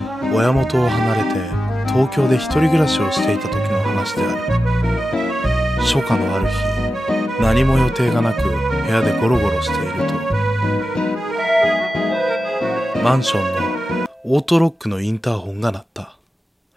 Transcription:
0.05 accordion C#4
0.21 steel-string acoustic guitar G3 G#3 C4 D#4, accordion D#4
0.38 accordion G4
0.54 upright bass D#2, accordion D#4
0.71 accordion F4
0.86 steel-string acoustic guitar G3 G#3 C4 D#4, accordion G4
1.19 steel-string acoustic guitar G3 G#3 C4 D#4
1.50 upright bass G#1, accordion G#3
1.67 accordion A#3
1.83 steel-string acoustic guitar G3 G#3 C4 D#4, accordion C4
1.98 accordion G3
2.16 steel-string acoustic guitar G3 G#3 C4 D#4, accordion G#3
2.32 accordion A#3
2.49 upright bass D#2, accordion C4
2.83 steel-string acoustic guitar G3 G#3 C4 D#4
3.00 accordion C#5
3.17 steel-string acoustic guitar G3 G#3 C4 D#4, accordion D#5
3.35 accordion C5
3.51 upright bass G#1, accordion C#5
3.67 accordion C#5
3.84 steel-string acoustic guitar F#3 G#3 B3 D#4, accordion B4
3.99 accordion A#4
4.16 steel-string acoustic guitar F#3 G#3 B3 D#4, accordion B4
4.33 accordion D#5
4.48 upright bass A#1, accordion C#5
4.65 accordion B4
4.82 steel-string acoustic guitar F#3 A#3 C#4 E4, accordion A#4
4.97 accordion D#5
5.12 steel-string acoustic guitar F#3 A#3 C#4 E4, accordion E5
5.29 accordion C#5
5.44 upright bass B1, accordion D#5
5.77 steel-string acoustic guitar F#3 A#3 B3 D#4, accordion B4
5.95 accordion A#4
6.10 steel-string acoustic guitar F#3 A#3 B3 D#4
6.28 accordion B4
6.42 upright bass G#1, accordion D#5
6.76 steel-string acoustic guitar F#3 G#3 B3 D#4
6.93 accordion C#5
7.08 steel-string acoustic guitar F#3 G#3 B3 D#4, accordion D#5
7.28 accordion B4
7.40 upright bass E1, accordion C#5
7.73 steel-string acoustic guitar E3 G#3 B3 D#4, accordion B4
7.92 accordion A#4
8.06 steel-string acoustic guitar E3 G#3 B3 D#4, accordion B4
8.21 accordion D#5
8.37 upright bass C#2, accordion C#5
8.53 accordion B4
8.68 steel-string acoustic guitar E3 G#3 B3 C#4, accordion A#4
8.86 accordion C#5
9.02 steel-string acoustic guitar E3 G#3 B3 C#4, accordion D#5
9.18 accordion B4
9.33 upright bass D#2, accordion C#5
9.67 steel-string acoustic guitar D#3 G3 A#3 C#4, accordion B4
9.85 accordion A#4
9.98 steel-string acoustic guitar D#3 G3 A#3 C#4, accordion C#5
10.30 upright bass G#1, accordion B4
10.62 steel-string acoustic guitar F#3 G#3 B3 D#4
10.80 accordion A#4
10.95 steel-string acoustic guitar F#3 G#3 B3 D#4, accordion B4
11.15 accordion G#4
11.29 accordion A#4
11.62 steel-string acoustic guitar F#3 G#3 B3 D#4, accordion G#4
11.79 accordion F#4
11.95 steel-string acoustic guitar F#3 G#3 B3 D#4, accordion G#4
12.13 accordion B4
12.28 accordion A#4
12.44 accordion G#4
12.60 steel-string acoustic guitar A#2 F#3 A#3 C#4 E4, accordion F#4
12.76 accordion C#5
12.94 steel-string acoustic guitar A#2 F#3 A#3 C#4 E4, accordion D#5
13.09 accordion B4
13.25 accordion C#5
13.56 steel-string acoustic guitar F#3 A#3 B3 D#4, accordion B4
13.74 accordion A#4
13.89 steel-string acoustic guitar F#3 A#3 B3 D#4, accordion B4

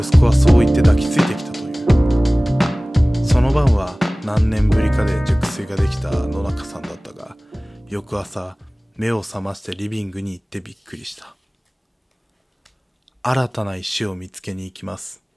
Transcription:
Already playing: upright piano D#3 G3 A#3 C4 D4
0.12 upright bass C2, kick, closed hi-hat
0.32 closed hi-hat
0.45 upright bass D2, upright piano D3 F3 A3 C4, kick, closed hi-hat
0.50 upright piano C#4
0.56 upright piano D4
0.67 closed hi-hat
0.84 kick, closed hi-hat
1.05 closed hi-hat
1.19 snare, clap, closed hi-hat
1.40 closed hi-hat
1.54 closed hi-hat
1.74 closed hi-hat
1.87 upright bass A#1, upright piano F3 G3 A#3 C4, kick, closed hi-hat
1.91 upright piano D4
2.10 closed hi-hat
2.25 closed hi-hat
2.46 upright bass C2, closed hi-hat
2.60 snare, clap, closed hi-hat
2.95 upright bass A#1, kick, closed hi-hat
3.14 closed hi-hat
3.30 upright bass A#1, kick, closed hi-hat
3.50 snare, closed hi-hat
3.67 kick, closed hi-hat
3.87 closed hi-hat
4.02 snare, clap, closed hi-hat
4.22 closed hi-hat
4.37 kick, closed hi-hat
4.57 upright bass G1, closed hi-hat
4.70 upright bass C2, upright piano D#3 G3 A#3 C4, muted trumpet D#4, kick, closed hi-hat
4.74 upright piano D5
4.93 closed hi-hat
5.08 closed hi-hat
5.28 upright bass A#1, kick, closed hi-hat
5.43 snare, clap, closed hi-hat
5.77 upright bass C2, muted trumpet G4, kick, closed hi-hat
5.97 closed hi-hat
6.10 upright piano D3 F3 A3 C4, kick, closed hi-hat
6.14 upright bass D2, upright piano C#4
6.21 upright piano D4
6.32 closed hi-hat
6.49 muted trumpet F4, kick, closed hi-hat
6.70 closed hi-hat
6.84 snare, clap, closed hi-hat
7.04 closed hi-hat
7.19 closed hi-hat
7.39 closed hi-hat
7.51 upright bass A#1, upright piano F3 G3 A#3 C4, kick, closed hi-hat
7.56 upright piano D4
7.75 closed hi-hat
7.90 closed hi-hat
8.11 upright bass C2, kick, closed hi-hat
8.25 snare, clap, closed hi-hat
8.46 closed hi-hat
8.59 upright bass A#1, kick, snare, closed hi-hat
8.79 closed hi-hat
8.95 upright bass A#1, kick, closed hi-hat
9.15 snare, closed hi-hat
9.32 kick, closed hi-hat
9.52 closed hi-hat
9.66 snare, clap, closed hi-hat
9.87 closed hi-hat
10.01 kick, closed hi-hat
10.21 upright bass F1, closed hi-hat

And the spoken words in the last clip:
息子はそう言って抱きついてきたという。その晩は何年ぶりかで熟睡ができた野中さんだったが翌朝目を覚ましてリビングに行ってびっくりした。新たな石を見つけに行きます。